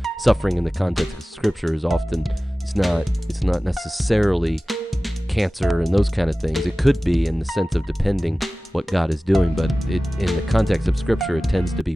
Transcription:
0.04 1.91 A#5 loud
0.04 closed hi-hat medium
0.28 0.76 G1 loud
0.28 kick medium
0.28 closed hi-hat medium
0.51 closed hi-hat medium
0.74 0.93 G2 loud
0.74 closed hi-hat medium
0.92 1.08 G1 loud
0.97 1.91 G4 medium
0.97 snare loud
0.97 clap loud
0.97 closed hi-hat medium
1.21 closed hi-hat medium
1.44 cross-stick loud
1.44 closed hi-hat medium
1.67 closed hi-hat medium
1.91 2.24 A1 loud
1.91 3.77 E5 loud
1.91 kick loud
1.91 closed hi-hat medium
2.14 closed hi-hat medium
2.26 3.04 C2 loud
2.26 kick loud
2.37 closed hi-hat medium
2.60 closed hi-hat medium
2.68 closed hi-hat soft
2.76 closed hi-hat soft
2.83 3.77 A4 medium
2.83 snare loud
2.83 clap medium
2.83 closed hi-hat medium
3.07 3.40 A1 loud
3.07 kick medium
3.07 closed hi-hat medium
3.15 closed hi-hat medium
3.22 closed hi-hat medium
3.30 closed hi-hat medium
3.42 3.75 A1 loud
3.42 kick medium
3.53 closed hi-hat medium
3.77 5.63 F5 loud
3.77 closed hi-hat medium
4.00 4.56 A#1 loud
4.00 kick medium
4.00 closed hi-hat medium
4.23 closed hi-hat medium
4.46 closed hi-hat soft
4.58 closed hi-hat medium
4.69 5.63 A#4 medium
4.69 snare loud
4.69 clap medium
4.69 closed hi-hat medium
4.93 5.29 A#1 loud
4.93 kick medium
4.93 closed hi-hat medium
5.05 snare medium
5.16 closed hi-hat medium
5.28 5.39 D2 loud
5.39 open hi-hat medium
5.63 5.87 A1 loud
5.63 7.49 E5 loud
5.63 kick loud
5.63 closed hi-hat medium
5.86 5.97 E2 loud
5.86 closed hi-hat medium
5.98 6.76 A1 loud
5.98 kick loud
6.09 closed hi-hat medium
6.32 closed hi-hat medium
6.40 closed hi-hat soft
6.48 closed hi-hat soft
6.55 7.49 A4 medium
6.55 snare loud
6.55 clap loud
6.55 closed hi-hat medium
6.79 7.12 A1 loud
6.79 kick medium
6.79 closed hi-hat medium
6.87 closed hi-hat medium
6.95 closed hi-hat medium
7.02 closed hi-hat medium
7.14 7.39 A1 loud
7.14 kick medium
7.26 closed hi-hat medium
7.37 7.48 C2 loud
7.49 9.35 A#5 loud
7.49 closed hi-hat medium
7.72 8.20 G1 loud
7.72 kick medium
7.72 closed hi-hat medium
7.95 closed hi-hat medium
8.19 8.38 G2 loud
8.19 closed hi-hat medium
8.36 8.42 G1 loud
8.42 9.35 G4 medium
8.42 snare loud
8.42 clap medium
8.42 closed hi-hat medium
8.65 closed hi-hat medium
8.88 cross-stick loud
8.88 closed hi-hat medium
9.12 closed hi-hat medium
9.35 9.68 A1 loud
9.35 11.19 C3 medium
9.35 11.19 E3 medium
9.35 11.19 A3 medium
9.35 11.21 E5 loud
9.35 kick loud
9.35 closed hi-hat medium
9.35 impact medium
9.58 closed hi-hat medium
9.70 10.48 C2 loud
9.70 kick loud
9.81 closed hi-hat medium
10.05 closed hi-hat medium
10.12 closed hi-hat medium
10.20 closed hi-hat soft
10.28 11.21 A4 medium
10.28 snare loud
10.28 clap loud
10.28 closed hi-hat medium
10.51 10.85 A1 loud
10.51 kick medium
10.51 closed hi-hat medium
10.59 closed hi-hat medium
10.67 closed hi-hat medium
10.74 closed hi-hat medium
10.86 11.19 A1 loud
10.86 kick medium
10.98 closed hi-hat medium
11.21 11.81 D3 medium
11.21 11.81 F3 medium
11.21 11.81 A#3 medium
11.21 11.81 F5 loud
11.21 closed hi-hat medium
11.44 11.81 A#1 loud
11.44 kick loud
11.44 closed hi-hat medium
11.67 closed hi-hat medium

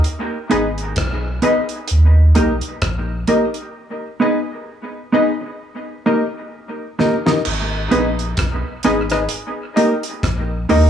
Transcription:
0.04 closed hi-hat medium
0.50 0.94 G#1 medium
0.50 0.67 B3 medium
0.50 0.67 D#4 medium
0.50 0.68 D#4 loud
0.50 0.67 G#4 medium
0.50 0.68 G#4 medium
0.50 0.67 B4 loud
0.50 0.69 B4 medium
0.50 0.69 D#5 loud
0.50 closed hi-hat medium
0.78 closed hi-hat soft
0.96 1.40 B1 medium
0.96 kick loud
0.96 cross-stick loud
0.96 closed hi-hat medium
1.42 1.59 B3 medium
1.42 1.59 D#4 medium
1.42 1.61 D#4 loud
1.42 1.60 G#4 medium
1.42 1.61 G#4 medium
1.42 1.60 B4 medium
1.42 1.61 B4 medium
1.42 1.61 D#5 loud
1.42 closed hi-hat medium
1.69 closed hi-hat soft
1.88 2.33 D#2 loud
1.88 closed hi-hat medium
2.35 2.61 B1 medium
2.35 2.52 A#3 medium
2.35 2.53 D#4 medium
2.35 2.52 D#4 medium
2.35 2.53 G4 medium
2.35 2.53 A#4 medium
2.35 2.53 D#5 medium
2.35 closed hi-hat medium
2.61 closed hi-hat medium
2.82 3.25 A#1 medium
2.82 kick loud
2.82 cross-stick loud
2.82 closed hi-hat medium
3.27 3.45 A#3 medium
3.27 3.46 D#4 medium
3.27 3.45 D#4 medium
3.27 3.46 G4 medium
3.27 3.45 G4 medium
3.27 3.45 A#4 medium
3.27 3.46 A#4 medium
3.27 3.46 D#5 loud
3.27 closed hi-hat medium
3.54 closed hi-hat soft
4.20 4.37 B3 medium
4.20 4.37 D#4 medium
4.20 4.38 D#4 medium
4.20 4.37 G#4 medium
4.20 4.39 G#4 medium
4.20 4.38 B4 medium
4.20 4.39 B4 medium
4.20 4.39 D#5 loud
5.12 5.30 B3 medium
5.12 5.31 D#4 loud
5.12 5.30 D#4 medium
5.12 5.31 G#4 medium
5.12 5.30 G#4 medium
5.12 5.31 B4 medium
5.12 5.30 B4 medium
5.12 5.32 D#5 loud
5.41 muted clean electric guitar stroke soft
6.06 6.23 A#3 medium
6.06 6.24 D#4 medium
6.06 6.23 D#4 medium
6.06 6.24 G4 medium
6.06 6.23 G4 medium
6.06 6.24 A#4 medium
6.06 6.23 A#4 medium
6.06 6.24 D#5 medium
6.99 7.15 A#3 medium
6.99 7.16 D#4 medium
6.99 7.15 D#4 medium
6.99 7.17 G4 medium
6.99 7.16 G4 medium
6.99 7.17 A#4 medium
6.99 7.16 A#4 medium
6.99 7.17 D#5 medium
6.99 snare medium
7.26 7.38 D#4 medium
7.26 7.39 G4 medium
7.26 7.39 A#4 medium
7.26 7.39 D#5 medium
7.26 snare medium
7.45 7.88 G#1 loud
7.45 crash medium
7.91 8.35 A#1 medium
7.91 8.08 B3 medium
7.91 8.09 D#4 loud
7.91 8.08 D#4 medium
7.91 8.09 G#4 medium
7.91 8.08 G#4 loud
7.91 8.09 B4 medium
7.91 8.08 B4 loud
7.91 8.10 D#5 medium
7.91 closed hi-hat medium
8.19 closed hi-hat soft
8.37 8.63 B1 medium
8.37 kick loud
8.37 cross-stick loud
8.37 closed hi-hat medium
8.83 9.27 G#1 medium
8.83 9.01 B3 medium
8.83 9.02 D#4 loud
8.83 9.01 D#4 medium
8.83 9.02 G#4 medium
8.83 9.01 G#4 medium
8.83 9.02 B4 medium
8.83 9.01 B4 medium
8.83 9.02 D#5 loud
8.83 cross-stick medium
8.83 closed hi-hat medium
9.10 9.24 D#4 medium
9.10 9.24 G#4 medium
9.10 9.24 B4 medium
9.10 9.24 D#5 medium
9.10 cross-stick medium
9.10 closed hi-hat medium
9.29 closed hi-hat medium
9.76 9.93 A#3 medium
9.76 9.94 D#4 loud
9.76 9.93 D#4 medium
9.76 9.94 G4 medium
9.76 9.94 G4 loud
9.76 9.94 A#4 medium
9.76 9.94 D#5 loud
9.76 closed hi-hat medium
10.03 closed hi-hat medium
10.23 10.66 A#1 medium
10.23 kick loud
10.23 cross-stick loud
10.23 closed hi-hat medium
10.69 10.89 D#2 medium
10.69 10.86 A#3 medium
10.69 10.87 D#4 medium
10.69 10.86 D#4 medium
10.69 10.87 G4 medium
10.69 10.86 G4 medium
10.69 10.86 A#4 loud
10.69 10.87 A#4 medium
10.69 10.87 D#5 loud
10.69 open hi-hat medium

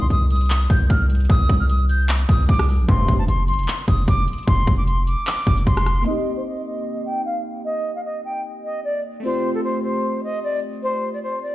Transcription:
0.01 0.09 C6 medium
0.10 0.68 C2 loud
0.10 0.26 D#6 medium
0.10 closed hi-hat medium
0.30 0.68 D#6 medium
0.30 closed hi-hat medium
0.36 closed hi-hat medium
0.41 closed hi-hat medium
0.46 closed hi-hat soft
0.50 clap loud
0.50 closed hi-hat medium
0.70 0.89 C2 loud
0.70 0.86 G6 medium
0.70 kick loud
0.70 closed hi-hat medium
0.90 1.28 C2 loud
0.90 1.06 F6 medium
0.90 kick medium
0.90 closed hi-hat medium
1.10 closed hi-hat medium
1.15 closed hi-hat medium
1.20 closed hi-hat medium
1.25 closed hi-hat medium
1.30 1.49 C2 loud
1.30 1.58 D#6 loud
1.30 kick loud
1.49 2.26 C2 loud
1.49 kick loud
1.49 closed hi-hat medium
1.60 1.67 F6 medium
1.69 1.85 D#6 medium
1.69 closed hi-hat medium
1.89 2.05 G6 medium
1.89 closed hi-hat medium
2.09 clap loud
2.09 closed hi-hat medium
2.29 2.48 C2 loud
2.29 2.45 D#6 medium
2.29 kick loud
2.29 closed hi-hat medium
2.49 2.81 C2 loud
2.49 2.65 D6 medium
2.49 kick medium
2.49 closed hi-hat medium
2.54 closed hi-hat medium
2.59 cross-stick loud
2.59 closed hi-hat medium
2.64 closed hi-hat medium
2.69 open hi-hat medium
2.79 2.88 A#1 loud
2.88 3.08 F1 loud
2.88 3.17 A1 loud
2.88 3.17 G2 loud
2.88 3.17 C3 loud
2.88 3.17 C6 medium
2.88 kick loud
2.88 closed hi-hat medium
3.08 3.27 F1 loud
3.08 kick loud
3.08 closed hi-hat medium
3.19 3.26 A5 medium
3.28 3.50 F1 loud
3.28 3.44 C6 medium
3.28 closed hi-hat medium
3.48 3.60 G1 loud
3.48 3.86 C6 medium
3.48 closed hi-hat medium
3.53 closed hi-hat medium
3.59 3.68 F1 loud
3.59 closed hi-hat medium
3.63 closed hi-hat soft
3.68 clap loud
3.68 closed hi-hat medium
3.88 4.07 F1 loud
3.88 4.04 D#6 medium
3.88 kick medium
3.88 closed hi-hat medium
4.08 4.27 F1 loud
4.08 4.24 D6 medium
4.08 kick medium
4.08 closed hi-hat medium
4.28 closed hi-hat medium
4.33 closed hi-hat medium
4.38 closed hi-hat medium
4.43 closed hi-hat medium
4.47 4.67 F1 loud
4.47 4.76 C6 loud
4.47 kick loud
4.47 closed hi-hat medium
4.67 5.16 F1 loud
4.67 kick loud
4.67 closed hi-hat medium
4.78 4.85 D6 medium
4.87 5.03 C6 medium
4.87 closed hi-hat medium
5.07 5.63 D6 medium
5.07 closed hi-hat medium
5.27 clap loud
5.27 closed hi-hat medium
5.47 5.66 F1 loud
5.47 kick loud
5.47 closed hi-hat medium
5.57 closed hi-hat medium
5.67 6.05 F1 loud
5.67 6.04 C6 medium
5.67 kick medium
5.67 closed hi-hat medium
5.77 cross-stick loud
5.86 cross-stick medium
5.86 closed hi-hat medium
6.02 9.18 A#3 medium
6.02 9.20 C4 medium
6.02 6.35 D#5 loud
6.08 9.21 D#4 medium
6.08 9.22 G4 medium
6.37 6.44 C5 medium
6.46 6.62 D#5 medium
6.66 7.03 D#5 medium
7.06 7.22 G5 medium
7.26 7.41 F5 medium
7.65 7.94 D#5 loud
7.96 8.03 F5 medium
8.05 8.21 D#5 medium
8.25 8.41 G5 medium
8.64 8.80 D#5 medium
8.84 9.00 D5 medium
9.20 11.55 A3 medium
9.20 11.55 C4 medium
9.24 11.55 F4 medium
9.24 11.55 G4 medium
9.24 9.53 C5 medium
9.54 9.62 A4 medium
9.64 9.80 C5 medium
9.84 10.21 C5 medium
10.23 10.39 D#5 medium
10.44 10.59 D5 medium
10.83 11.12 C5 loud
11.13 11.21 D5 medium
11.23 11.39 C5 medium
11.43 11.55 D5 medium

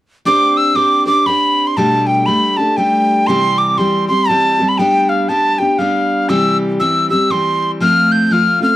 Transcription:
0.25 0.74 C4 medium
0.25 0.75 D4 medium
0.25 0.76 G4 medium
0.25 0.76 C5 medium
0.25 0.59 D6 loud
0.57 0.77 E6 medium
0.75 1.06 C4 medium
0.75 1.07 D4 medium
0.75 1.06 G4 medium
0.75 1.04 C5 medium
0.75 1.06 D6 medium
1.05 1.26 D4 soft
1.05 1.27 G4 soft
1.05 1.26 C5 soft
1.05 1.28 D6 medium
1.26 1.77 C4 soft
1.26 1.77 D4 medium
1.26 1.78 G4 medium
1.26 1.78 C5 medium
1.26 1.69 B5 medium
1.67 1.78 C6 medium
1.77 2.28 B2 medium
1.77 2.26 G3 medium
1.77 2.27 A3 medium
1.77 2.27 D4 medium
1.77 2.29 G4 medium
1.77 2.08 A5 loud
2.07 2.27 G5 medium
2.26 2.58 G3 medium
2.26 2.59 A3 medium
2.26 2.58 D4 medium
2.26 2.57 G4 medium
2.26 2.58 B5 medium
2.57 2.77 A3 soft
2.57 2.78 D4 soft
2.57 2.78 G4 soft
2.57 2.78 A5 medium
2.77 3.28 G3 medium
2.77 3.29 A3 medium
2.77 3.29 D4 medium
2.77 3.29 G4 medium
2.77 3.28 G5 medium
3.27 3.79 C3 medium
3.27 3.77 E3 medium
3.27 3.78 G3 medium
3.27 3.78 C4 medium
3.27 3.80 G4 medium
3.27 3.60 C6 loud
3.58 3.79 D6 medium
3.78 4.09 E3 medium
3.78 4.10 G3 medium
3.78 4.09 C4 medium
3.78 4.07 G4 medium
3.78 4.08 C6 medium
4.08 4.28 G3 soft
4.08 4.29 C4 soft
4.08 4.29 G4 soft
4.08 4.30 C6 medium
4.28 4.60 E3 medium
4.28 4.60 G3 medium
4.28 4.59 C4 medium
4.28 4.58 G4 medium
4.28 4.70 A5 medium
4.59 4.78 G3 soft
4.59 4.80 C4 soft
4.59 4.79 G4 soft
4.69 4.79 B5 medium
4.78 5.28 G3 medium
4.78 5.28 B3 medium
4.78 5.29 D4 medium
4.78 5.31 G4 medium
4.78 5.11 G5 medium
5.09 5.30 F5 medium
5.29 5.60 G3 medium
5.29 5.60 B3 medium
5.29 5.60 D4 medium
5.29 5.58 G4 medium
5.29 5.60 A5 medium
5.58 5.79 B3 soft
5.58 5.79 D4 soft
5.58 5.80 G4 soft
5.58 5.80 G5 medium
5.78 6.29 G3 medium
5.78 6.29 B3 medium
5.78 6.30 D4 medium
5.78 6.29 G4 medium
5.78 6.31 F5 medium
6.29 6.80 C3 medium
6.29 6.78 E3 medium
6.29 6.80 G3 medium
6.29 6.81 C4 medium
6.29 6.81 G4 medium
6.29 6.57 E6 medium
6.80 7.11 E3 medium
6.80 7.11 G3 medium
6.80 7.11 C4 medium
6.80 7.09 G4 medium
6.80 7.09 E6 medium
7.10 7.30 G3 soft
7.10 7.31 C4 soft
7.10 7.31 G4 soft
7.10 7.32 E6 medium
7.30 7.80 E3 medium
7.30 7.81 G3 medium
7.30 7.80 C4 medium
7.30 7.82 G4 medium
7.30 7.71 C6 medium
7.80 8.29 F3 medium
7.80 8.31 A3 medium
7.80 8.30 C4 medium
7.80 8.32 F4 medium
7.80 8.13 F6 loud
8.12 8.27 G6 medium
8.27 8.62 F3 medium
8.27 8.34 G6 medium
8.31 8.61 A3 medium
8.31 8.61 C4 medium
8.31 8.59 F4 medium
8.31 8.62 F6 medium
8.60 8.75 A3 soft
8.60 8.75 C4 soft
8.60 8.75 F4 soft
8.60 8.75 F6 medium

